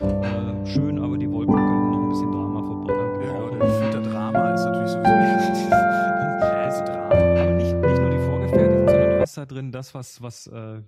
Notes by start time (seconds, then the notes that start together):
Already playing: D5
0.03 G2
0.75 D3
1.48 G3 B3 D4 A4 G5 B5
1.54 D6 A6
2.89 B4
3.61 A2 C#5
4.35 F3 F5
5.05 G3 A3 F4 A4 G5
5.72 F5
6.42 D#5
7.11 F2 D5
7.83 C3 B4
8.53 G3 A3 F4 A4 C5
8.88 D5
9.21 C5